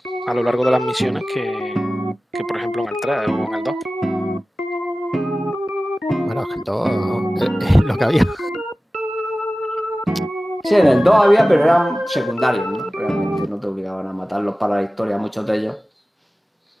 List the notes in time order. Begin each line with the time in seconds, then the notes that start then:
0.05 F#4
0.63 A4
1.00 A2 G3 C#4 F#4 G4
1.21 G4
1.60 F#4
1.76 A2 G3 C#4 F#4
2.34 F4
2.91 G#4
3.27 G#2 F#3 C4 E4 F#4
3.47 E4
3.85 F#4
4.02 G#2 F#3 C4 E4
4.59 F4
5.13 C#3 F3 C4 D#4 G#4
5.53 G4
5.69 G4
6.02 D#4
6.09 C#3 F3 C4 D#4 F4
6.85 G#2 F#3 B3 C#4 F#4
7.41 G#2 F#3 B3 C#4 A#4
7.80 G#4
7.94 G4
7.98 G#4
8.39 F4
8.55 A#4
8.95 A4
10.07 F#2 E3 A3 C#4 F#4
10.64 E4
10.82 F#2 E3 A3 C#4 C#5
11.22 C5
11.39 C3 D#3 A#3 D4
12.38 A4
12.94 G4
13.09 F2 D#3 A3 D4